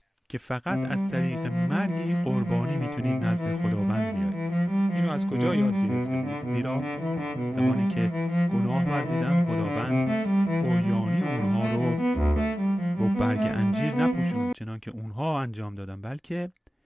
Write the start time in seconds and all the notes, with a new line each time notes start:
0.70 C3
0.92 G3
1.12 F3
1.33 E3
1.51 F3
1.70 G3
1.90 E3
2.09 F3
2.28 G3
2.46 F3
2.64 E3
2.82 D3
3.02 C3
3.22 F3
3.40 E3
3.60 F3
3.78 G3
3.95 A3
4.15 G3
4.35 E3
4.52 F3
4.70 G3
4.92 F3
5.13 G3
5.33 B2
5.53 G#3
5.73 G3
5.91 B2
6.08 C3
6.26 D3
6.46 B2
6.64 C3
6.82 D3
7.01 E3
7.20 D3
7.38 B2
7.55 C3
7.76 G3
7.94 F3
8.13 E3
8.30 F3
8.51 G3
8.70 F3
8.88 D3
9.07 E3
9.26 F3
9.48 E3
9.67 D3
9.87 C3
10.09 A3
10.28 G3
10.49 E3
10.66 F3
10.84 G3
11.04 F3
11.24 D3
11.42 G3
11.61 A3
11.80 E3
12.01 B3
12.19 D2
12.39 A3
12.60 G3
12.81 F3
12.98 G3
13.17 B3
13.38 A3
13.57 G3
13.76 A3
13.96 B3
14.15 F3
14.34 B3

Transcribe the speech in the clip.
که فقط از طریق مرگی قربانی می‌تونید نزد خداوند بیایید. این رو از کجا یاد گرفته بود؟ زیرا زمانی که گناه ورزیدن خداوند اوریانی اونها رو با برگ انجیر نپوشوند چنان که اونها انجام دادن بلکه